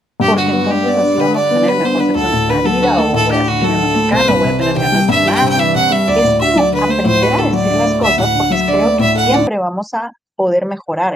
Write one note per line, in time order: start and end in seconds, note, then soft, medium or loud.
0.20 2.11 G2 medium
0.20 0.36 G4 medium
0.36 0.52 D3 soft
0.36 0.72 F#4 medium
0.52 0.68 B3 soft
0.68 0.84 D4 medium
0.68 0.89 G4 medium
0.85 1.01 B3 soft
0.85 1.22 D5 medium
1.01 1.17 D4 soft
1.17 2.12 D3 medium
1.17 1.35 B4 medium
1.35 1.50 D4 soft
1.35 1.71 D5 medium
1.51 1.66 B3 soft
1.66 1.82 D4 medium
1.66 1.87 B4 medium
1.83 1.99 B3 soft
1.83 2.02 C5 medium
2.00 2.15 D4 soft
2.00 2.15 B4 medium
2.15 4.07 D2 soft
2.15 2.51 A4 medium
2.32 2.48 A2 soft
2.48 2.64 D3 soft
2.48 2.68 B4 medium
2.65 2.80 F#3 medium
2.65 2.84 A4 medium
2.81 2.96 D3 soft
2.81 3.00 F#4 medium
2.97 3.13 A3 soft
2.97 3.14 A4 medium
3.13 4.08 A2 medium
3.13 3.30 A4 medium
3.29 3.45 D4 soft
3.29 3.50 G4 medium
3.46 3.62 D3 soft
3.46 3.66 F#4 medium
3.62 3.78 F#3 medium
3.62 4.12 A4 medium
3.79 3.94 D3 soft
3.95 4.10 A3 medium
4.12 6.02 C2 medium
4.12 4.30 C5 loud
4.28 4.43 G2 soft
4.28 4.60 B4 medium
4.43 4.59 C3 soft
4.59 4.75 E3 medium
4.59 4.75 C5 medium
4.76 4.92 C3 soft
4.76 5.07 G5 medium
4.92 5.08 G3 soft
5.09 6.03 G2 medium
5.09 5.29 E5 loud
5.25 5.41 G4 soft
5.25 5.34 G5 medium
5.35 5.46 G5 medium
5.42 5.57 C3 medium
5.49 5.61 G5 medium
5.57 5.73 E3 medium
5.57 5.75 E5 medium
5.75 5.90 C3 soft
5.75 5.94 F#5 medium
5.90 6.06 G3 soft
5.90 6.09 E5 medium
6.08 7.98 D2 medium
6.08 6.39 D5 loud
6.23 6.39 A2 soft
6.40 6.55 D3 soft
6.40 6.59 E5 medium
6.56 6.71 F#3 soft
6.56 6.73 D5 medium
6.72 6.87 D3 soft
6.72 6.92 B4 medium
6.88 7.03 A3 soft
6.88 7.05 C5 medium
7.04 7.98 A2 medium
7.04 7.24 C5 medium
7.21 7.36 F#4 soft
7.21 7.40 B4 medium
7.37 7.52 D3 soft
7.37 7.54 A4 medium
7.53 7.68 F#3 medium
7.53 7.99 D5 medium
7.69 7.84 D3 soft
7.85 8.01 A3 soft
8.02 9.47 D2 medium
8.02 8.18 E5 medium
8.18 8.33 A2 soft
8.18 8.53 F#5 medium
8.34 8.50 D3 soft
8.50 8.66 F#3 soft
8.50 8.70 E5 medium
8.67 8.82 D3 soft
8.67 8.99 D5 medium
8.83 8.99 A3 soft
8.99 9.47 A2 medium
8.99 9.15 E5 medium
9.15 9.30 A4 soft
9.15 9.36 F#5 medium
9.31 9.46 D3 soft
9.31 9.47 D5 medium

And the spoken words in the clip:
porque entonces así vamos a tener mejor sexo en nuestra vida o voy a sentirme más cercano, o voy a tener ganas de más. Es como aprender a decir las cosas porque creo que siempre vamos a poder mejorar